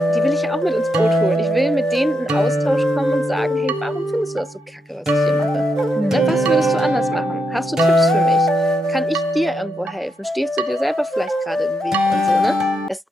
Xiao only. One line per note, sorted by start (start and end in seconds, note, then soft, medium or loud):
0.00 0.63 D5 medium
0.62 1.00 C5 medium
0.98 1.30 E5 loud
1.30 1.37 D5 medium
1.35 1.46 E5 medium
1.44 1.53 D5 medium
1.51 1.60 E5 medium
1.58 1.66 D5 medium
1.65 1.76 E5 medium
1.74 1.97 D5 medium
1.95 2.30 C5 medium
2.31 2.67 D5 medium
2.66 3.00 C5 medium
3.01 3.32 C5 medium
3.36 3.71 A4 medium
3.70 4.39 G4 medium
5.07 5.44 D5 loud
5.42 5.50 E5 medium
5.48 5.56 G5 medium
5.55 5.75 E5 medium
5.76 5.85 C5 medium
5.83 5.89 A4 medium
5.88 6.02 C5 medium
6.02 6.11 D5 medium
6.10 7.11 C5 medium
7.78 8.14 E5 loud
8.12 8.49 G5 loud
8.48 8.83 D5 medium
8.83 9.83 D5 medium
10.24 10.40 E5 medium
10.41 10.78 D5 medium
10.76 11.11 E5 medium
11.12 11.27 C5 medium
11.28 11.44 C5 medium
11.49 11.83 D5 medium
11.81 11.96 G5 medium
11.96 12.88 G5 loud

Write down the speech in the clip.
die will ich ja auch mit ins Boot holen. Ich will mit denen in Austausch kommen und sagen, hey, warum findest du das so kacke, was ich hier mache? Mhm. Ne, was würdest du anders machen? Hast du Tipps für mich? Kann ich dir irgendwo helfen? Stehst du dir selber vielleicht gerade im Weg und so, ne? Das